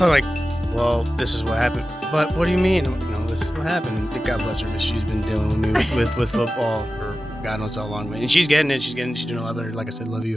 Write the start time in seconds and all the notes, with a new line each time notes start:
0.08 E1 D4, kick, shaker
0.22 D4, open hi-hat
0.36 claves, shaker
0.50 open hi-hat, shaker
0.63 E4, kick, shaker
0.78 E4, open hi-hat
0.91 D2, shaker
1.06 open hi-hat, shaker
1.19 D4, kick, cross-stick, shaker
1.46 G4, darbuka tek, shaker
1.61 D4, open hi-hat, darbuka ka, shaker
1.74 kick, darbuka dum, shaker
1.89 D4, open hi-hat, darbuka tek
2.02 G4, claves, shaker
2.17 D4, open hi-hat, shaker
2.30 E1 G4, kick, shaker
2.45 D4, open hi-hat
2.58 claves, shaker
2.73 open hi-hat, shaker
2.86 B3, kick, shaker
3.01 E4, open hi-hat
3.14 D#4, shaker
3.29 E4, open hi-hat, shaker
3.41 kick, cross-stick, shaker
3.55 darbuka tek
3.69 G4, claves, shaker
3.84 D4, open hi-hat, darbuka dum, shaker
3.97 kick, shaker
4.11 D4, open hi-hat, darbuka tek
4.24 G1 G4, shaker
4.39 D4, open hi-hat, darbuka ka, claves, shaker
4.52 E1, kick, shaker
4.67 D4, open hi-hat
4.80 claves, shaker
4.95 open hi-hat, shaker
5.08 kick, shaker
5.23 E4, open hi-hat
5.36 D2, shaker
5.50 open hi-hat, darbuka dum, shaker
5.64 kick, cross-stick, shaker
5.78 open hi-hat
5.91 D4, darbuka tek, shaker
6.06 E5, open hi-hat, darbuka ka, shaker
6.19 kick, darbuka dum, shaker
6.33 D5, open hi-hat, darbuka tek
6.47 G5, claves, shaker
6.61 G4, open hi-hat, shaker
6.75 E3 B3 G4 F#5, impact, shaker
7.03 shaker
7.18 shaker
7.30 B3 C4, shaker
7.58 shaker
7.73 shaker
7.86 D4, shaker
8.14 shaker
8.29 shaker
8.42 shaker
8.69 shaker
8.84 shaker
8.97 B3, shaker
9.25 shaker
9.40 shaker
9.53 shaker
9.81 shaker
9.96 shaker
10.09 shaker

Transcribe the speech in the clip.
I'm like, well, this is what happened. But what do you mean? I'm like, no, this is what happened. God bless her because she's been dealing with me with, with, with football for God knows how long. And she's getting it. She's getting. She's doing a lot better. Like I said, love you.